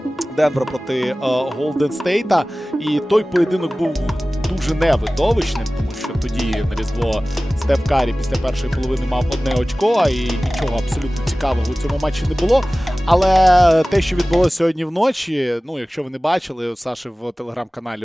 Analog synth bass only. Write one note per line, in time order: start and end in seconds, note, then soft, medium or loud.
3.95 5.86 F#1 loud
6.15 7.57 F#1 medium
7.61 7.80 C#2 medium
7.86 9.76 F#1 loud
10.05 10.78 F#1 medium
10.78 11.47 F#1 loud
11.51 11.70 C#2 medium
11.76 13.67 F#1 loud
13.95 14.48 F#1 medium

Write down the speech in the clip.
Денвер проти Голден Стейта. І той поєдинок був дуже невидовищним, тому що тоді на Різдво Стеф Карі після першої половини мав одне очко, і нічого абсолютно цікавого у цьому матчі не було. Але те, що відбулося сьогодні вночі, ну, якщо ви не бачили, у Саші в телеграм-каналі